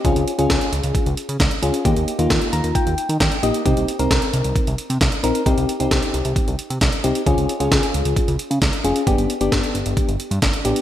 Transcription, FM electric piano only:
\new Staff \with { instrumentName = "FM electric piano" } { \time 4/4 \key c \phrygian \tempo 4 = 133 << { r1 | r4. bes''8 g''4 g''8 ees''8 | r1 | r1 |
r1 | r1 | } \\ { <des' f' aes'>8 r16 <des' f' aes'>4. r4 r16 <des' f' aes'>8 | <bes ees' g'>8 r16 <bes ees' f'>4. r4 r16 <bes ees' g'>8 | <c' ees' g'>8 r16 <c' ees' bes'>4. r4 r16 <c' ees' bes'>8 | <c' ees' g'>8 r16 <c' ees' g'>4. r4 r16 <c' ees' g'>8 |
<des' f' aes'>8 r16 <des' f' aes'>4. r4 r16 <des' f' aes'>8 | <b d' g'>8 r16 <b d' g'>4. r4 r16 <b d' g'>8 | } >> }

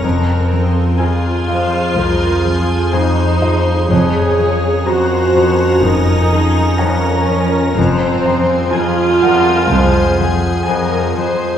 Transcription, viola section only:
\new Staff \with { instrumentName = "Viola section" } { \time 4/4 \key f \phrygian \tempo 4 = 62 c'4 f'2 ees'4 | aes'4 ges'4 ees'4 des'4 | c'4 f'2 r4 | }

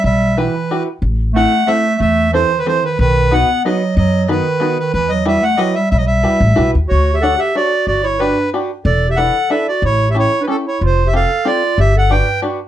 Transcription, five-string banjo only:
\new Staff \with { instrumentName = "Five-string banjo" } { \time 3/4 \key e \minor \tempo 4 = 185 r4 <e' fis' g' b'>8 r8 <e' fis' g' b'>8 r8 | r4 <c' e' a' c''>8 r8 <c' e' a' c''>8 r8 | r4 <c' e' a' c''>8 r8 <c' e' a' c''>8 r8 | r4 <b dis' fis' b'>8 r8 <b dis' fis' b'>8 r8 |
r4 <b dis' fis' b'>8 r8 <b dis' fis' b'>8 r8 | r4 <e' fis' g' b'>8 r8 <e' fis' g' b'>8 r8 | r4 <e' fis' g' b'>8 r8 <e' fis' g' b'>8 r8 | \key d \major r4 <d' fis' a' cis''>8 r8 <d' fis' a' cis''>8 r8 |
r4 <d' fis' g' b'>8 r8 <d' fis' g' b'>8 r8 | r4 <d' e' a' b'>8 r8 <d' e' a' b'>8 r8 | r4 <cis' e' g' a'>8 r8 <cis' e' g' a'>8 r8 | r4 <c' f' g' a'>8 r8 <c' f' g' a'>8 r8 |
r4 <d' fis' g' b'>8 r8 <d' fis' g' b'>8 r8 | }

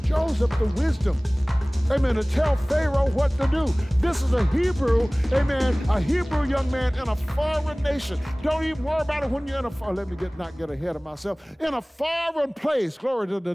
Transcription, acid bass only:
\new Staff \with { instrumentName = "Acid bass" } { \clef bass \time 4/4 \key cis \minor \tempo 4 = 124 cis,16 cis,16 r16 cis,16 r16 cis,16 dis,16 fis,16 cis,16 cis,16 r16 cis,16 r16 cis,16 dis,16 fis,16 | cis,16 cis,16 r16 cis,16 r16 cis,16 dis,16 fis,16 cis,16 cis,16 r16 cis,16 r16 cis,16 dis,16 fis,16 | cis,16 cis,16 r16 cis,16 r16 cis,16 dis,16 fis,16 cis,16 cis,16 r16 cis,16 cis16 cis,16 cis,16 e,16 | cis,16 cis,16 r16 cis,16 r16 cis,16 dis,16 fis,16 cis,16 cis,16 r16 cis,16 r16 cis,16 dis,16 fis,16 |
cis,16 cis,16 r16 cis,16 r16 cis,16 dis,16 fis,16 cis,16 cis,16 r16 cis,16 r16 cis,16 dis,16 fis,16 | cis,16 cis,16 r16 cis,16 r16 cis,16 dis,16 fis,16 cis,16 cis,16 r16 cis,16 r16 cis,16 dis,16 fis,16 | cis,16 cis,16 r16 cis,16 r16 cis,16 dis,16 fis,16 cis,16 cis,16 cis,16 cis16 cis,16 r16 e,16 cis,16 | }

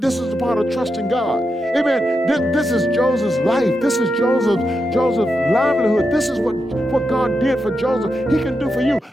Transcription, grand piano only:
\new Staff \with { instrumentName = "Grand piano" } { \time 3/4 \key f \major \tempo 4 = 81 f,8 <c' f' a'>4 <c' f' a'>4 <c' f' a'>8 | f,8 <bes f' bes'>4 <bes f' bes'>4 <bes f' bes'>8 | f,8 <c' f' a'>4 <c' f' a'>8 bes,,8 <bes f' a'>8 | c,8 <a f' a'>4 <a f' a'>8 c,8 <c' e' g'>8 | }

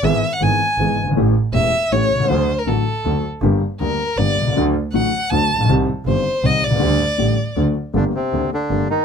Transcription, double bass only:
\new Staff \with { instrumentName = "Double bass" } { \clef bass \time 3/4 \key g \minor \tempo 4 = 159 gis,,8 r8 gis,,8 r8 gis,,8 g,,8 | a,,8 r8 e,,8 r8 a,,8 c,8 | d,8 r8 a,,8 r8 d,8 r8 | g,,8 r8 d,8 r8 g,,8 c,8 |
d,8 r8 a,,8 r8 d,8 bes,,8 | c,8 r8 g,,8 r8 c,8 c,8 | d,8 r8 a,,8 r8 d,8 r8 | g,,8 r8 d,8 r8 g,,8 r8 | }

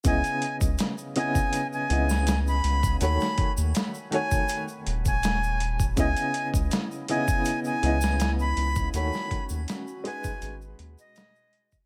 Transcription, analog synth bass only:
\new Staff \with { instrumentName = "Analog synth bass" } { \clef bass \time 4/4 \key cis \minor \tempo 4 = 81 cis,16 r8 cis,16 r4. cis,4 cis,8 | dis,16 r8 dis,16 r4. dis,,4. | cis,16 r8 cis,16 r4. cis,4 cis,8 | dis,16 r8 dis,16 r4 gis,,8 dis,16 r4 r16 | }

